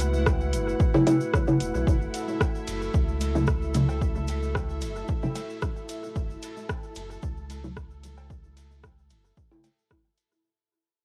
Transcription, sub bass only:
0.00 0.55 C#2 medium
0.53 0.75 F#1 medium
1.60 1.72 E1 medium
1.75 1.84 B1 medium
1.87 2.09 F#1 loud
2.68 2.89 F#1 medium
2.94 4.83 C#2 medium
4.82 5.03 F#1 medium
6.16 6.37 F#1 loud
6.96 7.18 F#1 medium
7.23 9.12 C#2 medium
9.10 9.32 F#1 medium

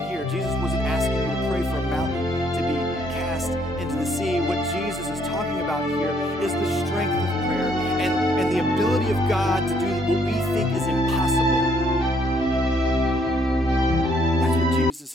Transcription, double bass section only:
0.00 0.19 G1 medium
0.41 1.17 C2 medium
1.28 2.03 C2 medium
2.14 2.88 F1 medium
2.99 3.81 F1 medium
3.92 4.67 F1 medium
4.77 5.51 F1 medium
5.61 6.35 F1 medium
6.45 7.20 F1 medium
7.30 8.05 F#1 medium
8.15 8.91 F#1 medium
9.01 9.75 G1 medium
9.85 10.64 G1 medium
10.76 11.50 C2 medium
11.60 12.33 C2 medium
12.43 13.15 C2 medium
13.25 13.97 C2 medium
14.07 14.81 E2 medium

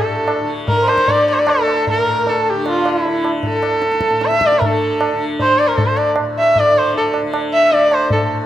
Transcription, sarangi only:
0.00 0.05 G4 medium
0.05 0.47 A4 medium
0.68 0.90 A#4 medium
0.88 1.11 C5 medium
1.09 1.28 D5 medium
1.29 1.35 D5 medium
1.33 1.41 C5 medium
1.39 1.51 D5 medium
1.49 1.88 A4 medium
1.90 2.30 A#4 medium
2.29 2.51 A4 medium
2.49 2.67 G4 medium
2.69 2.91 F4 medium
2.89 3.27 E4 medium
3.47 4.27 A4 medium
4.26 4.48 E5 loud
4.46 4.60 D5 medium
4.58 4.67 A#4 medium
4.66 5.22 A4 medium
5.41 5.60 C5 medium
5.58 5.69 D5 medium
5.68 5.78 A#4 medium
5.76 5.88 A4 medium
5.86 5.99 C5 medium
5.97 6.07 D5 medium
6.39 6.60 E5 medium
6.59 6.79 D5 medium
6.78 6.96 C5 medium
6.97 7.14 A4 medium
7.54 7.74 E5 medium
7.73 7.95 D5 medium
7.93 8.11 C5 medium
8.12 8.29 A4 medium

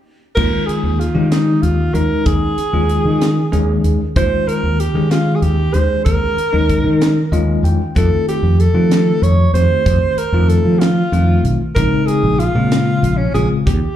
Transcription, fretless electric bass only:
0.37 0.49 D#2 medium
0.69 muted fretless electric bass stroke soft
0.83 1.08 D#2 medium
1.15 1.51 D#3 medium
1.63 1.87 D#2 medium
1.95 2.07 D#2 medium
2.26 2.38 D#2 medium
2.58 muted fretless electric bass stroke soft
2.73 2.97 D#2 medium
3.05 3.41 D#3 medium
3.53 3.77 D#2 medium
3.84 3.96 D#2 medium
4.16 4.28 D#2 loud
4.47 muted fretless electric bass stroke soft
4.63 4.87 D#2 medium
4.94 5.30 D#3 medium
5.42 5.66 D#2 medium
5.75 5.86 D#2 medium
6.06 6.18 D#2 medium
6.37 muted fretless electric bass stroke soft
6.54 6.77 D#2 medium
6.84 7.20 D#3 medium
7.32 7.56 D#2 medium
7.63 7.75 E2 medium
7.96 8.08 F2 medium
8.27 muted fretless electric bass stroke soft
8.43 8.67 F2 medium
8.74 9.10 F3 medium
9.22 9.46 F2 medium
9.53 9.66 F2 medium
9.86 9.98 F2 medium
10.17 muted fretless electric bass stroke soft
10.32 10.57 F2 medium
10.65 11.01 F3 medium
11.12 11.36 F2 medium
11.44 11.56 B1 medium
11.76 11.88 A#1 medium
12.08 muted fretless electric bass stroke soft
12.23 12.47 A#1 medium
12.55 12.91 A#2 medium
13.03 13.27 A#1 medium
13.34 13.47 A#1 medium
13.67 13.79 D#2 loud

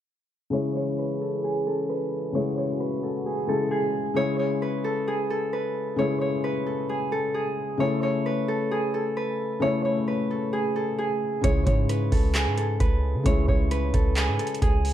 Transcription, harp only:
0.53 0.75 C#5 loud
0.76 2.34 C#5 medium
0.99 1.89 B4 medium
1.21 1.50 A4 medium
1.44 1.73 G#4 medium
1.67 3.03 A4 medium
1.89 2.80 B4 medium
2.35 2.57 C#5 loud
2.57 4.16 C#5 medium
2.80 4.62 B4 medium
3.03 3.32 A4 medium
3.26 3.55 G#4 medium
3.49 3.77 A4 medium
3.71 4.90 G#4 medium
4.16 4.39 C#5 loud
4.39 5.98 C#5 medium
4.62 5.53 B4 medium
4.84 5.14 A4 medium
5.08 5.36 G#4 loud
5.30 6.66 A4 medium
5.53 6.43 B4 medium
5.99 6.21 C#5 loud
6.21 7.80 C#5 medium
6.44 8.25 B4 medium
6.66 6.95 A4 medium
6.89 7.18 G#4 medium
7.12 7.40 A4 medium
7.34 8.54 G#4 medium
7.80 8.03 C#5 loud
8.03 9.62 C#5 medium
8.26 9.16 B4 medium
8.48 8.77 A4 medium
8.71 9.00 G#4 medium
8.94 10.30 A4 medium
9.17 10.07 B4 medium
9.62 9.84 C#5 loud
9.85 11.43 C#5 medium
10.08 11.89 B4 medium
10.30 10.59 A4 medium
10.53 10.82 G#4 medium
10.76 11.04 A4 medium
10.98 12.18 G#4 medium
11.44 11.66 C#5 loud
11.66 13.25 C#5 medium
11.89 12.80 B4 medium
12.12 12.41 A4 medium
12.35 12.64 G#4 medium
12.58 13.93 A4 medium
12.80 13.71 B4 medium
13.26 13.48 C#5 loud
13.49 14.93 C#5 medium
13.71 14.93 B4 medium
13.94 14.23 A4 medium
14.17 14.45 G#4 medium
14.39 14.68 A4 medium
14.62 14.93 G#4 medium

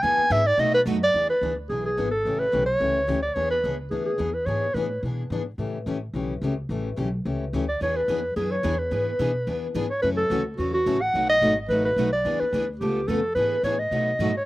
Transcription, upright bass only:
0.03 0.17 E2 medium
0.18 muted upright bass stroke soft
0.30 0.57 G#2 loud
0.58 0.85 B2 medium
0.86 1.12 F#2 loud
1.14 1.41 E2 medium
1.41 1.68 D2 medium
1.70 1.96 B1 medium
1.97 2.24 G#1 medium
2.25 2.52 A1 medium
2.53 2.80 B1 medium
2.81 3.07 C#2 medium
3.09 3.35 D2 medium
3.36 3.63 E2 medium
3.64 3.91 C#2 medium
3.91 4.18 D2 medium
4.19 4.46 E2 medium
4.46 4.74 G#2 medium
4.74 5.02 A2 medium
5.03 5.30 B2 medium
5.30 5.57 G#2 medium
5.58 5.85 A2 medium
5.86 6.13 A1 medium
6.14 6.41 B1 medium
6.42 6.69 C#2 medium
6.69 6.96 A1 medium
6.97 7.24 B1 medium
7.25 7.52 C#2 medium
7.53 7.80 D2 medium
7.81 8.07 E2 medium
8.08 8.35 F2 medium
8.36 8.63 F#2 medium
8.64 8.91 E2 medium
8.91 9.18 G#2 medium
9.19 9.46 B2 medium
9.47 9.74 E2 medium
9.75 10.02 G#2 medium
10.03 10.29 F#2 medium
10.30 10.57 D2 medium
10.58 10.85 E2 medium
10.86 11.13 A1 medium
11.14 11.41 B1 medium
11.42 11.68 G#1 medium
11.69 11.96 A1 medium
11.96 12.24 B1 medium
12.25 12.40 E2 medium
12.41 muted upright bass stroke soft
12.53 12.80 D2 medium
12.81 13.07 C#2 medium
13.08 13.35 F2 medium
13.36 13.63 G#2 medium
13.63 13.90 A2 medium
13.91 14.18 B2 medium
14.19 14.45 G#2 medium

